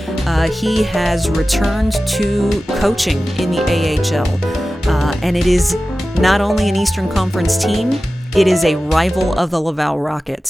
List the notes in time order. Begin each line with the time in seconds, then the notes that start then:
Already playing: D2
0.07 F#3 G3 B3 D4
0.18 C2, kick, snare, hi-hat pedal, ride
0.35 B4, kick
0.47 B1 A4, kick, ride
0.66 B4
0.76 A1 C#5, kick, hi-hat pedal, ride
0.85 F#1
0.94 D1 D5, ride
1.05 A#1 E5, kick, ride
1.23 F3 G#3 D4 E4 G#4, kick
1.35 G1 C5, kick, hi-hat pedal, ride
1.52 G3 B3 C4 E4 F5, ride
1.64 A1 E5, kick, snare, ride
1.81 kick
1.93 B1 D5, kick, hi-hat pedal, ride
2.11 C5, ride
2.22 C2, kick, ride
2.39 G3 B3 C4 E4
2.51 E2, kick, hi-hat pedal, ride
2.68 F#3 A#3 C4 D4 F#4 G#4 C5, muted upright bass stroke, snare, ride
2.81 G#2, kick, ride
2.89 F#2
2.98 D#2
3.09 F#2 G#3 C4 D#4 G#4, kick, hi-hat pedal, ride
3.27 snare, ride
3.38 D#2 F#3 A#3 C4 D#4, kick, ride
3.56 C4 F#4 G#4 C5, snare
3.67 G#2 F#3 A#3 C4 D4, kick, hi-hat pedal, ride
3.75 F#2
3.84 D#2, ride
3.96 G2 B3 E4 G4 B4, kick, ride
4.13 E3 A3 B3 D4
4.25 F#2, kick, hi-hat pedal, ride
4.42 B3 E4 G#4 B4, ride
4.54 E2 G#3 B3 C4 D4, kick, ride
4.83 C2 G#3 D4 E4 G#4, kick, hi-hat pedal, ride
5.01 G3 B3 C4 D4, ride
5.12 A1, kick, ride
5.41 E1, kick, snare, hi-hat pedal, ride
5.58 G#4, kick, ride
5.70 F#1 A4, kick, ride
5.89 C4
5.99 A1 E4, kick, hi-hat pedal, ride
6.16 G2 E3 A3 B3 D4 A4, kick, ride
6.28 D2, ride
6.33 B4
6.50 D5
6.58 F#2 G5, kick, hi-hat pedal, ride
6.75 A5, ride
6.87 E2, kick, ride
7.04 E3 A3 B3 D4
7.16 G2, kick, hi-hat pedal, ride
7.33 F#3 A3 C4 E4, ride
7.45 F#2 E4 A4 C5 E5, kick, ride
7.63 F#3 A3 C4 E4 F#4 A4 C5 F#5
7.74 A2 E4 A4 C5 E5, kick, hi-hat pedal, ride
7.91 snare, ride
8.03 B2, kick, ride
8.32 F#2 D#4 A4 B4 D#5, kick, hi-hat pedal, ride
8.50 E4 E5, ride
8.62 E2 B4 D5, kick, ride
8.66 D4 G4
8.91 D2, kick, hi-hat pedal, ride
9.09 C5, ride
9.20 G1 F#3 G3 B3 D4 B4, kick, ride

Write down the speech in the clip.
Uh, he has returned to coaching in the AHL, uh, and it is not only an Eastern Conference team, it is a rival of the Laval Rockets.